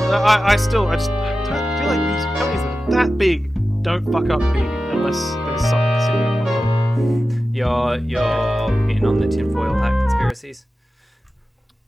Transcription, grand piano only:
1.84 G3 A#3 C4 D#4
2.87 G#3 B3 D#4 F4
4.06 G#3 B3 D#4 F4
4.92 G3 A#3 D4 F4
6.12 G3 A#3 D4 G4
6.96 G#3 C4 C#4 F4
9.01 G#3 A#3 C4 D#4 G4

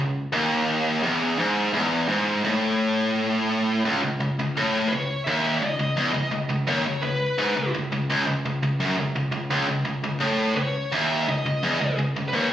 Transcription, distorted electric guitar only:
Already playing: C#2
0.33 D#2
1.03 E2
1.39 G#2
1.73 E2
2.08 G#2
2.44 A2
3.85 C#2
4.03 C#2
4.20 C#2
4.39 C#2
4.57 A2
4.93 C#2
5.27 D#2
5.62 C#2
5.79 C#2
5.97 E2
6.14 C#2
6.32 C#2
6.50 C#2
6.68 D#2
6.86 C#2
7.03 C#2
7.38 G#2
7.57 C#2
7.74 C#2
7.92 C#2
8.10 C#2
8.27 C#2
8.45 C#2
8.63 C#2
8.80 F#2
8.97 C#2
9.16 C#2
9.32 C#2
9.51 C#2
9.69 C#2
9.85 C#2
10.03 C#2
10.20 A2
10.56 C#2
10.92 D#2
11.28 C#2
11.46 C#2
11.63 E2
11.81 C#2
11.98 C#2
12.16 C#2
12.33 D#2

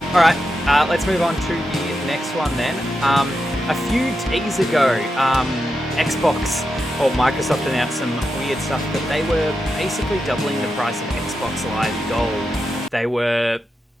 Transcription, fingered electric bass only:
Already playing: F1
1.38 F1
1.73 F2
2.46 A#1
2.83 A#1
4.26 A#1
4.64 A#2
5.34 D#1
5.73 D#1
7.14 D#1
7.51 D#2
8.22 G#1
8.58 G#1
10.02 G#1
10.37 G#2
11.11 F1
11.46 F1

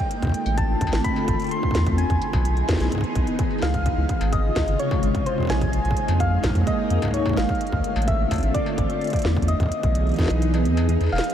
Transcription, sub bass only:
0.22 D2
0.46 A1
0.81 D2
0.93 A1
1.28 A1
1.75 E2
2.10 E2
2.33 B1
2.69 E2
2.80 B1
3.15 B1
3.62 C#2
3.98 C#2
4.21 G#1
4.56 C#2
4.68 G#1
5.03 G#1
5.50 A#1
5.85 A#1
6.08 F2
6.43 A#1
6.55 F2
6.90 F2
7.37 G#1
7.72 D2
7.96 A1
8.31 D2
8.43 A1
8.78 A1
9.25 E2
9.60 E2
9.83 B1
10.19 E2
10.30 B1
10.65 E2
10.89 E2
11.01 E2
11.12 E1

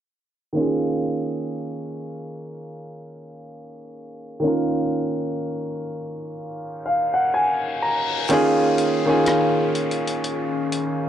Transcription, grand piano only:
0.53 D#3 A#3 C#4
0.58 F4 G#4
4.40 D#3 A#3 C#4
4.46 F4 A#4
6.86 F5
7.14 F#5
7.34 G#5
7.82 A#5
8.29 D#3 A#3 C#4 F4 G#4
9.06 D#3 A#3 C#4 F4 G#4

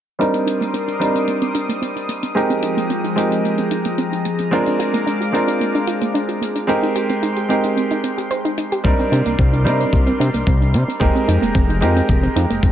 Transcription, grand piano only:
0.19 G3 C4 D4 D#4 A#4
1.00 G3 C4 D4 D#4 A#4
2.35 G#3 C4 D#4 G4 A#4
3.16 G#3 C4 D#4 G4 A#4
4.51 G#3 C4 D4 F4 A#4
5.32 G#3 C4 D4 F4 A#4
6.67 G#3 C4 D#4 G4 A#4
7.49 G#3 C4 D#4 G4 A#4
8.84 G3 C4 D4 D#4 A#4
9.65 G3 C4 D4 D#4 A#4
11.00 G#3 C4 D#4 G4 A#4
11.81 G#3 C4 D#4 G4 A#4

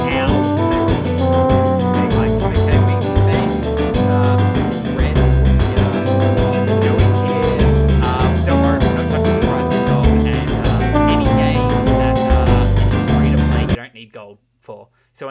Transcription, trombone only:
Already playing: B3
0.12 C4
0.29 D4
0.58 E4
1.19 C4
1.80 B3
2.11 A3
2.41 G3
2.54 A3
2.71 B3
3.02 G3
3.63 A3
3.94 B3
6.05 C4
6.37 B3
6.67 A3
6.99 B3
7.60 A3
8.50 C#4
8.82 B3
9.11 A3
9.43 B3
10.04 A3
10.93 D4
11.24 C4
11.54 B3
11.86 C4
12.48 B3

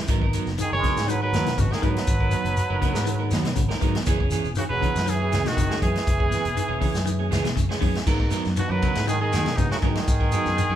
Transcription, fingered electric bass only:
0.08 G#1
0.46 F#1
0.72 F#1
0.97 G#2
1.32 D#2
1.47 muted fingered electric bass stroke
1.57 G#1
1.83 G#2
2.08 G#1
2.45 F#1
2.70 F#1
2.94 G#2
3.31 D#2
3.45 muted fingered electric bass stroke
3.57 G#1
3.82 G#2
4.07 F#1
4.44 E1
4.70 E1
4.95 F#2
5.33 C#2
5.46 muted fingered electric bass stroke
5.57 F#1
5.82 F#2
6.07 F#1
6.45 E1
6.69 E1
6.94 F#2
7.32 C#2
7.44 muted fingered electric bass stroke
7.56 F#1
7.82 F#2
8.07 G#2
8.46 F#2
8.70 F#2
8.97 G#2
9.33 D#2
9.46 muted fingered electric bass stroke
9.58 G#2
9.83 G#2
10.08 G#2
10.46 F#2
10.69 F#2

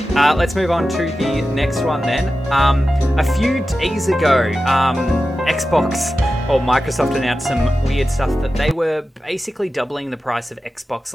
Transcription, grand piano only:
0.09 G3 A#3 C#4 F#4
0.77 G3 A#3 C#4 F#4 C#5
0.94 D#5
1.19 G#3 C4 C#4 D#4 E5
1.63 C#5
1.75 G#3 C4 C#4 F4 D#5
2.03 F5
2.46 C#5
2.59 D#5
2.88 F5
3.00 G#3 C4 C#4 F4
3.28 C5
3.43 C#5
3.72 A#4
3.85 A4
4.12 C5
4.23 A3 C4 D#4 F#4
4.28 D#5
4.55 F#5
4.71 F5
4.97 C5
5.06 F#3 A#3 C#4 F4 C#5
5.39 C5
5.52 D#5
5.75 F#3 A#3 C#4 F4 E5
5.93 F5
6.22 G#5
7.00 G#3 C4 C#4 F4
7.45 F5
7.60 D#5
8.26 A3 C4 D#4 F#4

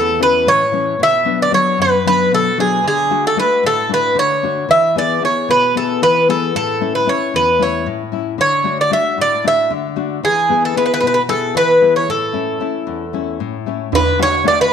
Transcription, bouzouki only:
Already playing: A4
0.23 B4
0.48 C#5
1.03 E5
1.42 D5
1.54 C#5
1.82 B4
2.07 B4
2.34 A4
2.60 G#4
2.88 G#4
3.27 A4
3.39 B4
3.66 A4
3.94 B4
4.19 C#5
4.71 E5
4.98 D5
5.25 C#5
5.51 B4
5.77 A4
6.03 B4
6.30 A4
6.56 A4
6.95 B4
7.09 C#5
7.36 B4
7.62 C#5
8.41 C#5
8.81 D5
8.93 E5
9.21 D5
9.48 E5
10.25 G#4
10.65 A4
10.77 B4
10.86 B4
10.94 B4
11.01 B4
11.07 B4
11.14 B4
11.29 A4
11.57 B4
11.96 C#5
12.10 A4
13.95 B4
14.22 C#5
14.48 D5
14.61 B4

